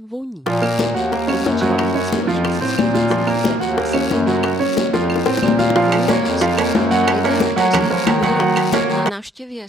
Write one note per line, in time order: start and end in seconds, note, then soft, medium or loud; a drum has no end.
0.46 0.92 A#2 medium
0.46 0.60 F3 medium
0.46 0.60 F4 medium
0.46 high bongo medium
0.46 high conga soft
0.46 long guiro medium
0.62 0.89 A#3 medium
0.62 0.90 A#4 medium
0.62 high bongo soft
0.62 high conga soft
0.62 claves medium
0.79 high bongo medium
0.79 high conga medium
0.79 short guiro medium
0.95 1.42 D#2 medium
0.95 1.09 F#4 medium
0.95 1.09 F#5 medium
0.95 high bongo soft
0.95 high conga soft
0.95 short guiro medium
1.12 1.26 A#3 medium
1.12 1.26 A#4 medium
1.12 high bongo medium
1.12 high conga soft
1.12 long guiro medium
1.28 1.55 C#4 medium
1.28 1.55 C#5 medium
1.28 high bongo soft
1.28 high conga soft
1.28 claves medium
1.45 2.22 F#2 medium
1.45 high bongo soft
1.45 low bongo medium
1.45 high conga medium
1.45 short guiro medium
1.61 1.89 F#3 medium
1.61 1.89 F#4 medium
1.61 high conga medium
1.61 short guiro medium
1.78 high bongo medium
1.78 high conga soft
1.78 long guiro medium
1.78 claves medium
1.95 2.22 C#4 medium
1.95 2.22 C#5 medium
1.95 high bongo soft
1.95 high conga soft
2.12 high bongo medium
2.12 high conga medium
2.12 short guiro medium
2.27 2.59 F2 medium
2.27 2.55 F3 medium
2.27 2.55 F4 medium
2.27 high bongo soft
2.27 high conga soft
2.27 short guiro medium
2.45 high bongo medium
2.45 high conga soft
2.45 long guiro medium
2.45 claves medium
2.61 2.77 A2 medium
2.61 2.88 C4 medium
2.61 2.88 C5 medium
2.61 high bongo soft
2.61 high conga soft
2.78 3.55 A#2 medium
2.78 high bongo soft
2.78 low bongo medium
2.78 high conga medium
2.78 short guiro medium
2.78 claves medium
2.94 3.08 F4 medium
2.94 3.08 F5 medium
2.94 high conga medium
2.94 short guiro medium
3.10 3.24 F3 medium
3.10 3.24 F4 medium
3.10 high bongo medium
3.10 high conga soft
3.10 long guiro medium
3.27 3.54 A#3 medium
3.27 3.54 A#4 medium
3.27 high bongo soft
3.27 high conga soft
3.27 claves medium
3.44 high bongo medium
3.44 high conga medium
3.44 short guiro medium
3.60 4.07 D#2 medium
3.60 3.74 F#4 medium
3.60 3.74 F#5 medium
3.60 high bongo soft
3.60 high conga soft
3.60 short guiro medium
3.77 3.91 A#3 medium
3.77 3.91 A#4 medium
3.77 high bongo medium
3.77 high conga soft
3.77 long guiro medium
3.93 4.21 C#4 medium
3.93 4.21 C#5 medium
3.93 high bongo soft
3.93 high conga soft
3.93 claves medium
4.10 4.60 F#2 medium
4.10 high bongo soft
4.10 low bongo medium
4.10 high conga medium
4.10 short guiro medium
4.26 4.54 F#3 medium
4.26 4.54 F#4 medium
4.26 short guiro medium
4.43 high bongo medium
4.43 high conga soft
4.43 long guiro medium
4.43 claves medium
4.59 4.87 C#4 medium
4.59 4.87 C#5 medium
4.59 high bongo soft
4.59 high conga soft
4.77 high bongo medium
4.77 high conga medium
4.77 short guiro medium
4.93 5.24 F2 medium
4.93 5.20 F3 medium
4.93 5.20 F4 medium
4.93 high bongo medium
4.93 high conga soft
4.93 short guiro medium
5.10 high conga soft
5.10 long guiro medium
5.10 claves medium
5.16 high bongo medium
5.26 5.41 A2 medium
5.26 5.53 C4 medium
5.26 5.53 C5 medium
5.26 high bongo medium
5.26 high conga soft
5.37 low bongo medium
5.42 6.19 A#2 medium
5.42 high conga medium
5.42 short guiro medium
5.42 claves medium
5.48 low bongo loud
5.59 5.72 F4 medium
5.59 5.72 F5 medium
5.59 high conga medium
5.59 short guiro medium
5.70 low bongo medium
5.75 6.03 F3 medium
5.75 6.03 F4 medium
5.75 6.03 F5 medium
5.75 high bongo medium
5.75 high conga soft
5.75 long guiro medium
5.92 high bongo soft
5.92 high conga soft
5.92 high timbale medium
5.92 claves medium
6.08 6.36 A#3 medium
6.08 6.36 A#4 medium
6.08 6.36 C#5 medium
6.08 high bongo medium
6.08 high conga medium
6.08 high timbale medium
6.08 short guiro medium
6.25 6.71 F2 medium
6.25 high bongo soft
6.25 high conga soft
6.25 short guiro medium
6.41 6.55 F3 medium
6.41 6.55 F4 medium
6.41 6.55 F5 medium
6.41 high bongo medium
6.41 high conga soft
6.41 high timbale medium
6.41 long guiro medium
6.58 6.85 A#3 medium
6.58 6.85 A#4 medium
6.58 6.85 C#5 medium
6.58 high bongo soft
6.58 high conga soft
6.58 high timbale loud
6.58 claves medium
6.74 7.51 F#2 medium
6.74 high bongo soft
6.74 low bongo medium
6.74 high conga medium
6.74 low timbale medium
6.74 short guiro medium
6.91 7.18 F#3 medium
6.91 7.18 F#4 medium
6.91 7.18 F#5 medium
6.91 short guiro medium
7.07 high bongo medium
7.07 high conga soft
7.07 high timbale loud
7.07 long guiro medium
7.07 claves medium
7.24 7.51 A#3 medium
7.24 7.51 A#4 medium
7.24 7.51 C#5 medium
7.24 high bongo soft
7.24 high conga soft
7.24 high timbale medium
7.40 high bongo medium
7.40 high conga medium
7.40 short guiro medium
7.56 7.70 F#3 medium
7.56 7.88 F#3 medium
7.56 7.70 F#4 medium
7.56 7.70 F#5 medium
7.56 high bongo soft
7.56 high conga soft
7.56 high timbale medium
7.56 short guiro medium
7.73 7.87 A#3 medium
7.73 7.87 A#4 medium
7.73 7.87 C#5 medium
7.73 high bongo medium
7.73 high conga soft
7.73 low conga medium
7.73 high timbale medium
7.73 long guiro medium
7.73 claves medium
7.89 8.05 F3 medium
7.89 8.17 A#3 medium
7.89 8.17 A#4 medium
7.89 8.17 C#5 medium
7.89 high bongo soft
7.89 high conga soft
8.06 8.84 D#3 medium
8.06 high bongo soft
8.06 low bongo medium
8.06 high conga medium
8.06 high timbale loud
8.06 low timbale medium
8.06 short guiro medium
8.06 claves medium
8.23 8.36 F#3 medium
8.23 8.37 F#4 medium
8.23 8.37 F#5 medium
8.23 high conga medium
8.23 high timbale medium
8.23 short guiro medium
8.39 8.67 F#3 medium
8.39 8.67 F#4 medium
8.39 8.67 F#5 medium
8.39 high bongo medium
8.39 high conga soft
8.39 long guiro medium
8.56 high bongo soft
8.56 high conga soft
8.56 high timbale medium
8.56 claves medium
8.73 9.00 A#3 medium
8.73 9.00 A#4 medium
8.73 9.00 C#5 medium
8.73 high bongo medium
8.73 high conga medium
8.73 high timbale medium
8.73 short guiro medium
8.89 9.10 D#3 medium
8.89 high bongo soft
8.89 high conga soft
8.89 short guiro medium
9.06 9.10 F#3 medium
9.06 9.10 F#4 medium
9.06 9.10 F#5 medium
9.06 high bongo medium
9.06 high conga soft
9.06 long guiro medium